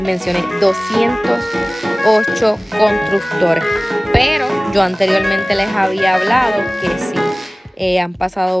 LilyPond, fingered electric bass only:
\new Staff \with { instrumentName = "Fingered electric bass" } { \clef bass \time 4/4 \key gis \minor \tempo 4 = 203 b,,2 fis,4 fis,8 r8 | fis,,8 r8 fis,,8 r8 fis,,8 r4 fis,,8 | gis,,2 dis,4 dis,4 | cis,2 gis,,4 gis,,4 |
b,,2 fis,4 gis,,4 | fis,,2 cis,4 cis,4 | gis,,8 r2. r8 | }